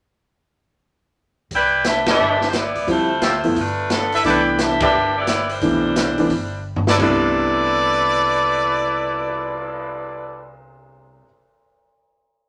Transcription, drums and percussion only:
1.51 kick, open hi-hat
1.84 snare, closed hi-hat
2.06 snare, ride
2.41 snare
2.53 snare, closed hi-hat
2.75 open hi-hat
2.88 kick, open hi-hat
3.22 snare, closed hi-hat
3.44 open hi-hat
3.56 kick, open hi-hat
3.90 snare, closed hi-hat
4.12 open hi-hat
4.24 kick, open hi-hat
4.59 snare, closed hi-hat
4.80 kick, ride
5.27 snare, closed hi-hat
5.49 open hi-hat
5.61 kick, open hi-hat
5.96 snare, closed hi-hat
6.18 open hi-hat
6.30 kick, open hi-hat
6.76 floor tom
6.87 snare
7.00 kick, crash
7.22 cymbal swell

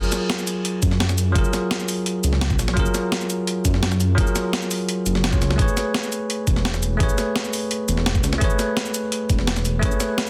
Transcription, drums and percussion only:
0.03 shaker
0.12 snare, closed hi-hat, shaker
0.30 snare, closed hi-hat
0.39 shaker
0.47 closed hi-hat, shaker
0.65 closed hi-hat
0.83 kick, closed hi-hat, shaker
0.91 snare
1.00 snare, closed hi-hat
1.09 snare, shaker
1.18 closed hi-hat, shaker
1.35 kick, closed hi-hat
1.45 shaker
1.53 snare, closed hi-hat, shaker
1.71 snare, closed hi-hat
1.80 shaker
1.88 open hi-hat, shaker
2.06 closed hi-hat
2.24 closed hi-hat, shaker
2.33 snare
2.41 snare, closed hi-hat
2.50 kick, shaker
2.59 snare, closed hi-hat, shaker
2.68 snare
2.77 kick, closed hi-hat
2.86 shaker
2.94 snare, closed hi-hat, shaker
3.12 snare, closed hi-hat
3.21 shaker
3.30 closed hi-hat, shaker
3.47 closed hi-hat
3.65 kick, closed hi-hat, shaker
3.74 snare
3.83 snare, closed hi-hat
3.92 snare, shaker
4.00 closed hi-hat, shaker
4.18 kick, closed hi-hat
4.27 shaker
4.36 snare, closed hi-hat, shaker
4.53 snare, closed hi-hat
4.62 shaker
4.71 open hi-hat, shaker
4.89 closed hi-hat
5.06 closed hi-hat, shaker
5.15 snare
5.24 snare, closed hi-hat
5.33 kick, shaker
5.42 snare, closed hi-hat, shaker
5.50 snare
5.59 kick, closed hi-hat
5.68 shaker
5.77 snare, closed hi-hat, shaker
5.94 snare, closed hi-hat
6.03 shaker
6.12 closed hi-hat, shaker
6.30 closed hi-hat
6.47 kick, closed hi-hat, shaker
6.56 snare
6.65 snare, closed hi-hat
6.74 snare, shaker
6.83 closed hi-hat, shaker
7.00 kick, closed hi-hat
7.09 shaker
7.18 snare, closed hi-hat, shaker
7.36 snare, closed hi-hat
7.45 shaker
7.53 open hi-hat, shaker
7.71 closed hi-hat
7.89 closed hi-hat, shaker
7.97 snare
8.06 snare, closed hi-hat
8.15 kick, shaker
8.24 snare, closed hi-hat, shaker
8.33 snare
8.41 kick, closed hi-hat
8.50 shaker
8.59 snare, closed hi-hat, shaker
8.77 snare, closed hi-hat
8.86 shaker
8.94 closed hi-hat, shaker
9.12 closed hi-hat
9.30 kick, closed hi-hat, shaker
9.39 snare
9.47 snare, closed hi-hat
9.56 snare, shaker
9.65 closed hi-hat, shaker
9.83 kick, closed hi-hat
9.92 shaker
10.00 snare, closed hi-hat, shaker
10.18 snare, closed hi-hat

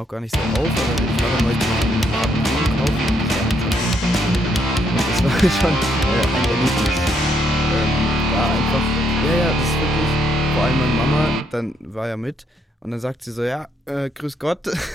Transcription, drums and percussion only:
0.34 kick, china
0.55 kick
0.77 snare, china
0.98 kick
1.19 kick, china
1.40 kick
1.61 snare, china
1.82 kick
2.03 kick, china
2.24 kick
2.45 snare, china
2.66 kick
2.87 kick, china
3.08 kick
3.30 snare, china
3.51 kick
3.72 kick, china, crash
3.93 kick
4.14 snare, china
4.35 kick
4.56 kick, china
4.77 kick
4.99 snare, china
5.19 kick
5.39 kick, china
5.61 kick
5.81 snare, china
6.02 kick
6.23 kick, china
6.44 kick
6.66 snare
6.77 snare
6.86 kick
6.97 floor tom
7.07 kick, snare, crash

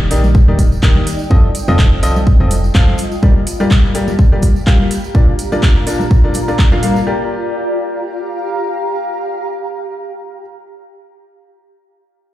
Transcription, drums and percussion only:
0.11 open hi-hat, tambourine
0.24 tambourine, high conga
0.35 kick, tambourine
0.59 kick, open hi-hat, tambourine, high conga
0.72 tambourine
0.83 kick, clap, tambourine
0.96 high conga
1.07 open hi-hat, tambourine
1.19 tambourine
1.30 kick, tambourine, high conga
1.55 open hi-hat, tambourine
1.68 tambourine, high conga
1.79 kick, clap, tambourine
2.03 open hi-hat, tambourine
2.16 tambourine, high conga
2.27 kick, tambourine
2.50 open hi-hat, tambourine, high conga
2.64 tambourine
2.75 kick, clap, tambourine
2.88 high conga
2.98 open hi-hat, tambourine
3.12 tambourine
3.23 kick, tambourine, high conga
3.47 open hi-hat, tambourine
3.60 tambourine, high conga
3.71 kick, clap, tambourine
3.95 open hi-hat, tambourine
4.08 tambourine, high conga
4.19 kick, tambourine
4.42 kick, open hi-hat, tambourine, high conga
4.56 tambourine
4.67 kick, clap, tambourine
4.80 high conga
4.91 open hi-hat, tambourine
5.04 tambourine
5.15 kick, tambourine, high conga
5.39 open hi-hat, tambourine
5.52 tambourine, high conga
5.62 kick, clap, tambourine
5.87 open hi-hat, tambourine
6.00 tambourine, high conga
6.11 kick, tambourine
6.34 open hi-hat, tambourine, high conga
6.48 tambourine
6.58 kick, clap, tambourine
6.72 high conga
6.83 open hi-hat, tambourine
6.96 tambourine

